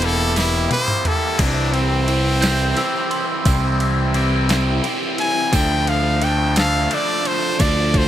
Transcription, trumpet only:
0.05 A4
0.39 E4
0.73 C5
1.08 A4
1.41 D4
1.73 C4
5.20 G#5
5.55 G5
5.89 F5
6.24 G5
6.59 F5
6.94 D5
7.27 C5
7.60 D5
7.97 C5

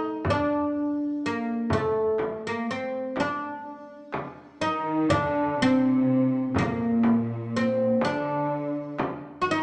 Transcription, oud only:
Already playing: D#4
0.30 D4
1.26 A#3
1.73 A3
2.47 A#3
2.71 C4
3.20 D4
4.61 D#4
5.10 D4
5.62 C4
6.58 A#3
7.57 C4
8.05 D4
9.42 F#4
9.51 D#4

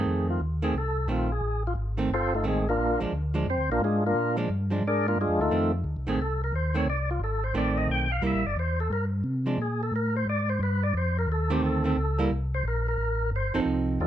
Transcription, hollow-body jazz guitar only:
Already playing: D#3 A3 C4
0.62 D#3 A3 C4
1.08 D#3 A3 C4
1.97 D#3 A3 C4
2.44 D#3 A3 C4
3.00 F3 G#3 D4
3.34 F3 G#3 D4
4.37 F3 G#3 D4
4.70 F3 G#3 D4
5.51 D#3 A3 C4
6.07 D#3 A3 C4
6.74 D#3 A3 C4
7.54 D#3 A3 C4
8.22 G3 A#3 E4
9.46 F3 G#3 D4
11.50 D#3 A3 C4
11.84 D#3 A3 C4
12.19 G3 A#3 E4
13.54 F3 C4 D#4 A4

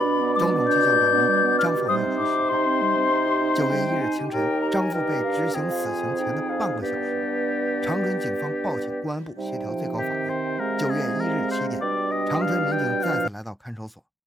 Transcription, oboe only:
Already playing: D5
1.89 C5
4.33 A#4
4.95 A#4
5.54 G#4
6.82 G4
9.98 G4
10.29 C5
10.59 A#4
10.90 G#4
11.20 A#4
11.51 C5
11.81 D5
12.11 D#5
12.42 F5
12.72 G5
13.03 F5

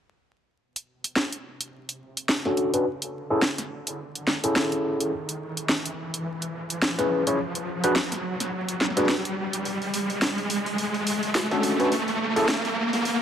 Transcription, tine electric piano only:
2.45 C#4 D4 F#4 A4
2.74 C#4 D4 F#4 B4
3.30 C#4 E4 G#4 A4
4.44 C#4 E4 G#4 A4
6.98 C#4 E4 G#4 B4
7.27 C#4 E4 G#4 C#5
7.84 D4 F#4 G#4 B4
8.97 D4 F#4 G#4 B4
11.51 C#4 D4 F#4 A4
11.80 C#4 D4 F#4 B4
12.36 C#4 E4 G#4 A4

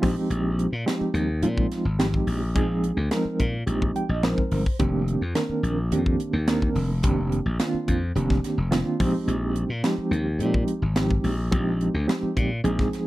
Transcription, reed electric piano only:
0.02 F3 G#3 C4 D#4 G4
0.86 F3 G#3 C4 D#4 G4
1.43 F3 G#3 C4 D#4 F4
1.99 F3 G#3 C4 D#4 G4
2.55 F3 G#3 C4 D#4 G#4
3.11 F3 G#3 C4 D#4 A#4
3.67 F3 G#3 C4 D#4 G4
3.96 G5
4.10 D#5
4.23 F3 G#3 C4 D#4 A#4 C5
4.80 D#3 A#3 C4 D4 G4
5.35 D#3 A#3 C4 D4 A#4
5.93 D#3 A#3 C4 D4 G4
6.48 D#3 A#3 C4 D4 A#4
7.04 D#3 A#3 C4 D4 G4
7.60 D#3 A#3 C4 D4 F4
8.16 D#3 A#3 C4 D4 G4
8.71 D#3 A#3 C4 D4 F4
9.00 F3 G#3 C4 D#4 G4
9.83 F3 G#3 C4 D#4 G4
10.40 F3 G#3 C4 D#4 G4
10.96 F3 G#3 C4 D#4 G4
11.51 F3 G#3 C4 D#4 G4
12.08 F3 G#3 C4 D#4 G4
12.64 F3 G#3 C4 D#4 G#4

